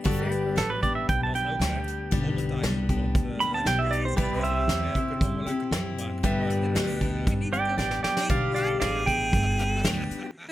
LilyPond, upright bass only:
\new Staff \with { instrumentName = "Upright bass" } { \clef bass \time 4/4 \key g \major \tempo 4 = 116 g,,4 a,,4 b,,4 d,4 | b,,4 c,4 d,4 b,,4 | c,4 e,8 r8 g,8 r8 fis,4 | g,4 d,4 g,,4 a,,8 r8 |
b,,4 a,,4 g,,4 d,8 r8 | }